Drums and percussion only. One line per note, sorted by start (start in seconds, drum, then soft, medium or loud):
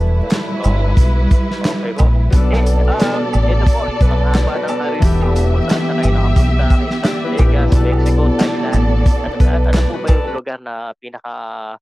0.30 snare loud
0.30 clap medium
0.30 closed hi-hat medium
0.30 shaker medium
0.64 high woodblock medium
0.64 shaker medium
0.64 shaker soft
0.97 kick loud
0.97 closed hi-hat medium
0.97 shaker medium
1.31 kick loud
1.31 closed hi-hat medium
1.31 shaker medium
1.51 snare soft
1.65 snare loud
1.65 clap medium
1.65 closed hi-hat medium
1.65 shaker medium
1.98 kick loud
1.98 high woodblock medium
1.98 shaker medium
2.32 kick loud
2.32 closed hi-hat loud
2.32 shaker medium
2.53 snare soft
2.53 high woodblock medium
2.66 closed hi-hat medium
2.66 shaker medium
2.66 shaker soft
3.00 snare loud
3.00 clap medium
3.00 closed hi-hat medium
3.00 shaker medium
3.33 high woodblock medium
3.33 shaker soft
3.33 shaker medium
3.67 kick loud
3.67 closed hi-hat medium
3.67 shaker medium
4.01 kick loud
4.01 shaker medium
4.35 snare loud
4.35 clap medium
4.35 closed hi-hat medium
4.35 shaker medium
4.68 high woodblock medium
4.68 shaker medium
5.02 kick loud
5.02 closed hi-hat loud
5.02 shaker medium
5.22 high woodblock medium
5.36 closed hi-hat medium
5.36 shaker medium
5.36 shaker soft
5.69 snare loud
5.69 clap medium
5.69 closed hi-hat medium
5.69 shaker medium
6.03 high woodblock medium
6.03 shaker medium
6.03 shaker soft
6.36 kick loud
6.36 closed hi-hat medium
6.36 shaker medium
6.70 kick loud
6.70 shaker medium
6.90 snare soft
7.04 snare loud
7.04 clap medium
7.04 closed hi-hat medium
7.04 shaker medium
7.38 kick loud
7.38 high woodblock medium
7.38 shaker medium
7.72 kick loud
7.72 closed hi-hat loud
7.72 shaker medium
7.92 high woodblock medium
8.06 closed hi-hat medium
8.06 shaker medium
8.06 shaker soft
8.39 snare loud
8.39 clap medium
8.39 closed hi-hat medium
8.39 shaker medium
8.73 high woodblock medium
8.73 shaker medium
8.73 shaker soft
9.06 kick loud
9.06 closed hi-hat medium
9.06 shaker medium
9.40 kick loud
9.40 closed hi-hat medium
9.40 shaker medium
9.74 snare loud
9.74 clap medium
9.74 closed hi-hat medium
9.74 shaker medium
10.07 kick loud
10.07 high woodblock medium
10.07 shaker medium